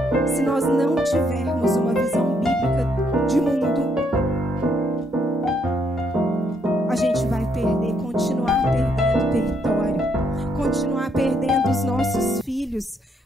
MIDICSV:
0, 0, Header, 1, 2, 480
1, 0, Start_track
1, 0, Tempo, 500835
1, 1071, Time_signature, 3, 2, 24, 8
1, 11895, End_track
2, 0, Start_track
2, 0, Title_t, "Grand piano"
2, 0, Program_c, 0, 0
2, 0, Note_on_c, 0, 74, 79
2, 108, Note_on_c, 0, 52, 53
2, 108, Note_on_c, 0, 58, 46
2, 110, Note_on_c, 0, 60, 53
2, 114, Note_on_c, 0, 62, 62
2, 117, Note_off_c, 0, 74, 0
2, 135, Note_on_c, 0, 72, 73
2, 431, Note_off_c, 0, 72, 0
2, 442, Note_on_c, 0, 69, 73
2, 443, Note_off_c, 0, 52, 0
2, 443, Note_off_c, 0, 58, 0
2, 444, Note_off_c, 0, 60, 0
2, 446, Note_off_c, 0, 62, 0
2, 590, Note_on_c, 0, 52, 49
2, 593, Note_off_c, 0, 69, 0
2, 593, Note_on_c, 0, 58, 43
2, 593, Note_on_c, 0, 60, 50
2, 596, Note_on_c, 0, 62, 53
2, 613, Note_on_c, 0, 70, 67
2, 910, Note_off_c, 0, 70, 0
2, 924, Note_off_c, 0, 52, 0
2, 925, Note_off_c, 0, 60, 0
2, 926, Note_off_c, 0, 58, 0
2, 927, Note_off_c, 0, 62, 0
2, 931, Note_on_c, 0, 74, 92
2, 1076, Note_on_c, 0, 41, 72
2, 1078, Note_off_c, 0, 74, 0
2, 1101, Note_on_c, 0, 72, 59
2, 1394, Note_off_c, 0, 72, 0
2, 1406, Note_on_c, 0, 63, 57
2, 1490, Note_off_c, 0, 41, 0
2, 1550, Note_off_c, 0, 63, 0
2, 1558, Note_on_c, 0, 53, 51
2, 1561, Note_on_c, 0, 55, 50
2, 1564, Note_on_c, 0, 63, 54
2, 1566, Note_on_c, 0, 57, 48
2, 1571, Note_on_c, 0, 67, 68
2, 1869, Note_off_c, 0, 67, 0
2, 1875, Note_on_c, 0, 72, 82
2, 1888, Note_off_c, 0, 53, 0
2, 1890, Note_off_c, 0, 55, 0
2, 1891, Note_off_c, 0, 63, 0
2, 1892, Note_off_c, 0, 57, 0
2, 2030, Note_off_c, 0, 72, 0
2, 2041, Note_on_c, 0, 53, 56
2, 2042, Note_on_c, 0, 74, 66
2, 2043, Note_on_c, 0, 55, 45
2, 2046, Note_on_c, 0, 57, 44
2, 2047, Note_on_c, 0, 63, 49
2, 2345, Note_off_c, 0, 74, 0
2, 2353, Note_on_c, 0, 77, 107
2, 2370, Note_off_c, 0, 53, 0
2, 2371, Note_off_c, 0, 55, 0
2, 2372, Note_off_c, 0, 57, 0
2, 2373, Note_off_c, 0, 63, 0
2, 2508, Note_off_c, 0, 77, 0
2, 2515, Note_on_c, 0, 36, 68
2, 2525, Note_on_c, 0, 76, 70
2, 2826, Note_off_c, 0, 76, 0
2, 2849, Note_on_c, 0, 67, 55
2, 2929, Note_off_c, 0, 36, 0
2, 2993, Note_on_c, 0, 52, 58
2, 2997, Note_off_c, 0, 67, 0
2, 2998, Note_on_c, 0, 58, 44
2, 3001, Note_on_c, 0, 60, 46
2, 3003, Note_on_c, 0, 70, 65
2, 3005, Note_on_c, 0, 62, 64
2, 3305, Note_off_c, 0, 70, 0
2, 3317, Note_on_c, 0, 74, 69
2, 3325, Note_off_c, 0, 52, 0
2, 3328, Note_off_c, 0, 58, 0
2, 3329, Note_off_c, 0, 60, 0
2, 3332, Note_off_c, 0, 62, 0
2, 3468, Note_on_c, 0, 52, 49
2, 3471, Note_off_c, 0, 74, 0
2, 3471, Note_on_c, 0, 60, 46
2, 3472, Note_on_c, 0, 58, 47
2, 3477, Note_on_c, 0, 62, 54
2, 3488, Note_on_c, 0, 76, 64
2, 3787, Note_off_c, 0, 76, 0
2, 3803, Note_off_c, 0, 52, 0
2, 3803, Note_on_c, 0, 73, 79
2, 3804, Note_off_c, 0, 60, 0
2, 3805, Note_off_c, 0, 58, 0
2, 3808, Note_off_c, 0, 62, 0
2, 3953, Note_off_c, 0, 73, 0
2, 3955, Note_on_c, 0, 43, 66
2, 3956, Note_on_c, 0, 31, 68
2, 3977, Note_on_c, 0, 72, 62
2, 4370, Note_off_c, 0, 31, 0
2, 4370, Note_off_c, 0, 43, 0
2, 4430, Note_on_c, 0, 52, 55
2, 4434, Note_on_c, 0, 58, 47
2, 4436, Note_on_c, 0, 60, 52
2, 4437, Note_on_c, 0, 62, 56
2, 4723, Note_off_c, 0, 72, 0
2, 4764, Note_off_c, 0, 52, 0
2, 4766, Note_off_c, 0, 58, 0
2, 4767, Note_off_c, 0, 60, 0
2, 4767, Note_off_c, 0, 62, 0
2, 4917, Note_on_c, 0, 52, 47
2, 4920, Note_on_c, 0, 60, 45
2, 4921, Note_on_c, 0, 58, 45
2, 4924, Note_on_c, 0, 62, 49
2, 5208, Note_on_c, 0, 78, 58
2, 5228, Note_off_c, 0, 78, 0
2, 5246, Note_on_c, 0, 79, 81
2, 5248, Note_off_c, 0, 52, 0
2, 5249, Note_off_c, 0, 60, 0
2, 5250, Note_off_c, 0, 58, 0
2, 5251, Note_off_c, 0, 62, 0
2, 5395, Note_off_c, 0, 79, 0
2, 5399, Note_on_c, 0, 41, 66
2, 5415, Note_on_c, 0, 77, 63
2, 5711, Note_off_c, 0, 77, 0
2, 5726, Note_on_c, 0, 77, 71
2, 5811, Note_off_c, 0, 41, 0
2, 5886, Note_on_c, 0, 53, 51
2, 5888, Note_on_c, 0, 55, 45
2, 5891, Note_on_c, 0, 57, 51
2, 5892, Note_on_c, 0, 63, 55
2, 6212, Note_off_c, 0, 53, 0
2, 6213, Note_off_c, 0, 55, 0
2, 6215, Note_off_c, 0, 57, 0
2, 6215, Note_off_c, 0, 63, 0
2, 6321, Note_off_c, 0, 77, 0
2, 6360, Note_on_c, 0, 53, 51
2, 6363, Note_on_c, 0, 55, 50
2, 6364, Note_on_c, 0, 57, 46
2, 6367, Note_on_c, 0, 63, 49
2, 6378, Note_on_c, 0, 75, 66
2, 6672, Note_off_c, 0, 75, 0
2, 6686, Note_on_c, 0, 75, 89
2, 6689, Note_off_c, 0, 53, 0
2, 6691, Note_off_c, 0, 55, 0
2, 6691, Note_off_c, 0, 57, 0
2, 6692, Note_off_c, 0, 63, 0
2, 6835, Note_off_c, 0, 75, 0
2, 6844, Note_on_c, 0, 36, 63
2, 7254, Note_off_c, 0, 36, 0
2, 7310, Note_on_c, 0, 53, 54
2, 7313, Note_on_c, 0, 55, 50
2, 7317, Note_on_c, 0, 57, 44
2, 7321, Note_on_c, 0, 63, 55
2, 7644, Note_off_c, 0, 53, 0
2, 7645, Note_off_c, 0, 55, 0
2, 7648, Note_off_c, 0, 57, 0
2, 7649, Note_off_c, 0, 63, 0
2, 7801, Note_on_c, 0, 53, 51
2, 7803, Note_on_c, 0, 55, 49
2, 7803, Note_on_c, 0, 57, 44
2, 7807, Note_on_c, 0, 63, 55
2, 8127, Note_on_c, 0, 79, 103
2, 8129, Note_off_c, 0, 53, 0
2, 8130, Note_off_c, 0, 55, 0
2, 8130, Note_off_c, 0, 57, 0
2, 8132, Note_off_c, 0, 63, 0
2, 8275, Note_off_c, 0, 79, 0
2, 8279, Note_on_c, 0, 36, 66
2, 8307, Note_on_c, 0, 76, 76
2, 8596, Note_off_c, 0, 76, 0
2, 8611, Note_on_c, 0, 76, 99
2, 8691, Note_off_c, 0, 36, 0
2, 8759, Note_on_c, 0, 52, 56
2, 8759, Note_on_c, 0, 58, 52
2, 8764, Note_on_c, 0, 60, 47
2, 8769, Note_on_c, 0, 62, 60
2, 9088, Note_off_c, 0, 52, 0
2, 9088, Note_off_c, 0, 58, 0
2, 9091, Note_off_c, 0, 60, 0
2, 9093, Note_off_c, 0, 62, 0
2, 9203, Note_off_c, 0, 76, 0
2, 9239, Note_on_c, 0, 52, 51
2, 9241, Note_on_c, 0, 58, 45
2, 9244, Note_on_c, 0, 60, 44
2, 9246, Note_on_c, 0, 62, 56
2, 9254, Note_on_c, 0, 75, 62
2, 9550, Note_off_c, 0, 75, 0
2, 9568, Note_off_c, 0, 52, 0
2, 9569, Note_off_c, 0, 58, 0
2, 9570, Note_off_c, 0, 60, 0
2, 9571, Note_off_c, 0, 62, 0
2, 9577, Note_on_c, 0, 76, 77
2, 9720, Note_off_c, 0, 76, 0
2, 9722, Note_on_c, 0, 31, 64
2, 9722, Note_on_c, 0, 43, 64
2, 10132, Note_off_c, 0, 31, 0
2, 10132, Note_off_c, 0, 43, 0
2, 10197, Note_on_c, 0, 52, 48
2, 10201, Note_on_c, 0, 58, 47
2, 10201, Note_on_c, 0, 60, 51
2, 10204, Note_on_c, 0, 62, 60
2, 10526, Note_off_c, 0, 52, 0
2, 10528, Note_off_c, 0, 58, 0
2, 10528, Note_off_c, 0, 60, 0
2, 10530, Note_off_c, 0, 62, 0
2, 10680, Note_on_c, 0, 52, 50
2, 10682, Note_on_c, 0, 60, 48
2, 10683, Note_on_c, 0, 58, 45
2, 10686, Note_on_c, 0, 62, 56
2, 11008, Note_off_c, 0, 52, 0
2, 11008, Note_off_c, 0, 60, 0
2, 11009, Note_off_c, 0, 58, 0
2, 11010, Note_on_c, 0, 79, 98
2, 11011, Note_off_c, 0, 62, 0
2, 11156, Note_off_c, 0, 79, 0
2, 11158, Note_on_c, 0, 43, 61
2, 11182, Note_on_c, 0, 77, 70
2, 11473, Note_off_c, 0, 77, 0
2, 11491, Note_on_c, 0, 77, 88
2, 11569, Note_off_c, 0, 43, 0
2, 11635, Note_on_c, 0, 55, 50
2, 11635, Note_on_c, 0, 57, 49
2, 11638, Note_on_c, 0, 59, 45
2, 11641, Note_on_c, 0, 65, 61
2, 11895, Note_off_c, 0, 55, 0
2, 11895, Note_off_c, 0, 57, 0
2, 11895, Note_off_c, 0, 59, 0
2, 11895, Note_off_c, 0, 65, 0
2, 11895, Note_off_c, 0, 77, 0
2, 11895, End_track
0, 0, End_of_file